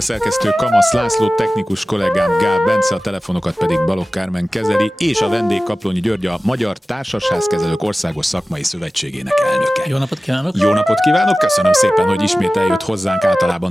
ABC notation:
X:1
M:4/4
L:1/8
Q:"Swing" 1/4=231
K:Cdor
V:1 name="Flugelhorn"
z B c e =e f (3e d B | A4 z3 c | d B3 c2 z2 | z3 A c z3 |
z3 A c z2 A | F3 z4 z | z6 z c | _A3 z4 z |
z6 z d | c3 z4 z | z d e =e _g3 _e | d e c A B D F A |
B =E z2 =e d c =B |]